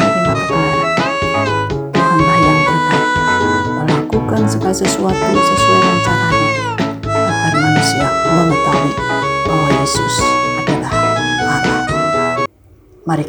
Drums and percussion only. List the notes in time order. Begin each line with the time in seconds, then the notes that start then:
0.00 finger snap, snare, closed hi-hat, high conga
0.24 kick, open hi-hat, high conga
0.48 closed hi-hat, muted conga
0.73 closed hi-hat, muted conga
0.97 finger snap, snare, closed hi-hat, high conga
1.22 kick, closed hi-hat
1.46 closed hi-hat, low conga
1.70 kick, closed hi-hat, muted conga
1.95 finger snap, snare, closed hi-hat, high conga
2.18 kick, closed hi-hat, high conga
2.32 snare
2.43 kick, closed hi-hat, muted conga
2.67 closed hi-hat, muted conga
2.91 finger snap, snare, closed hi-hat, high conga
3.04 snare
3.16 kick, closed hi-hat
3.40 closed hi-hat, muted conga
3.65 closed hi-hat, muted conga, low conga
3.88 finger snap, snare, closed hi-hat, high conga
4.12 kick, closed hi-hat, high conga
4.37 closed hi-hat, muted conga
4.61 closed hi-hat, muted conga
4.85 finger snap, snare, closed hi-hat, high conga
4.98 snare
5.09 kick, closed hi-hat
5.34 closed hi-hat, low conga
5.57 kick, closed hi-hat, muted conga
5.82 finger snap, snare, closed hi-hat, high conga
6.06 kick, closed hi-hat, high conga
6.30 kick, closed hi-hat, muted conga
6.55 closed hi-hat, muted conga
6.78 finger snap, snare, closed hi-hat, high conga
7.03 kick, closed hi-hat
7.28 closed hi-hat
7.52 closed hi-hat, muted conga, low conga
7.76 finger snap, snare, closed hi-hat, high conga
8.00 kick, closed hi-hat, high conga
8.25 closed hi-hat, muted conga
8.49 closed hi-hat, muted conga
8.72 finger snap, snare, closed hi-hat, high conga
8.86 snare
8.97 kick, closed hi-hat
9.22 closed hi-hat
9.46 kick, closed hi-hat, muted conga
9.70 finger snap, snare, closed hi-hat, high conga
9.94 kick, closed hi-hat, high conga
10.19 kick, closed hi-hat, muted conga
10.43 closed hi-hat, muted conga
10.67 finger snap, snare, closed hi-hat, high conga
10.92 kick, closed hi-hat
11.16 closed hi-hat
11.41 closed hi-hat, muted conga, low conga
11.64 finger snap, snare, closed hi-hat, high conga
11.88 kick, closed hi-hat, high conga
12.13 closed hi-hat, muted conga
12.37 closed hi-hat, muted conga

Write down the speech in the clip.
menerima kebenaran. Tuhanlah yang berkarya, melakukan segala sesuatu sesuai rencananya, agar manusia mengetahui bahwa Yesus adalah Allah. Mari